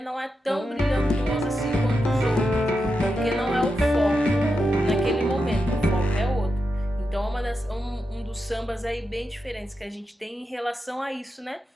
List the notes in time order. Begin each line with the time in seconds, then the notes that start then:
0.49 G3
0.60 A3 A#3
0.79 G1 D4, high bongo, high conga, high timbale, long guiro, claves
0.95 F3 F4 G4, high bongo, high conga, high timbale
1.10 high bongo, high conga, short guiro
1.26 A#1 D3 D4 D#4 D5, high bongo, high timbale, short guiro, claves
1.42 C4, high bongo, high conga, long guiro
1.58 D3 D4 D5, high bongo, high conga, high timbale
1.73 A1 A#3, high bongo, low bongo, high conga, high timbale, low timbale, short guiro, claves
1.90 C3 C4 C5, high conga, high timbale, short guiro
2.05 C3 C4 C5, high bongo, high conga, long guiro
2.21 D#3 B3 D#4 G4, high bongo, high conga, high timbale, claves
2.37 C3 A3 C4 C5, high bongo, high conga, short guiro
2.52 D2, high bongo, high conga, high timbale, short guiro
2.68 F#3 F#4 A4, high bongo, high conga, high timbale, long guiro, claves
2.84 A1 F#3 F#4 A4, high bongo, high conga
3.00 G1 G3, high bongo, low bongo, high conga, high timbale, low timbale, short guiro
3.16 D3 A#3 D4 D5, high conga, short guiro
3.32 high bongo, high conga, high timbale, long guiro, claves
3.47 F3 F4 G4, high bongo, high conga, high timbale
3.63 high bongo, high conga, short guiro
3.79 D2 D3 D4 D5, high bongo, high timbale, short guiro, claves
3.95 high bongo, high conga, long guiro
4.10 D3 D4 D5, high bongo, high conga, high timbale
4.26 G1, high bongo, low bongo, high conga, high timbale, short guiro, claves
4.41 D3 D4 D#4 D5, high conga, high timbale, short guiro
4.57 D3 D4 G4 D5, high bongo, high conga, long guiro
4.73 F3 F4 G4, high bongo, high conga, high timbale, claves
4.88 D3 D4 D5, high bongo, high conga, short guiro
4.99 high bongo
5.05 D2, high conga, high timbale, short guiro
5.10 high bongo
5.21 F3 F4 G4, high conga, low timbale, long guiro, claves
5.31 low bongo
5.36 F3 F4 G4, high conga
5.41 low bongo
5.51 G1, high conga, short guiro
5.67 D3 D4 D5, high conga, low timbale, short guiro
5.73 low bongo
5.83 G1 G3 D4 F4 G4 A#4 D5, low bongo, low conga, low timbale, long guiro, claves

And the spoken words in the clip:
Não é tão brilhantoso assim quanto os outros, porque não é o foco naquele momento, o foco é outro. Então, é uma das, um, um dos sambas aí bem diferentes que a gente tem em relação a isso, né?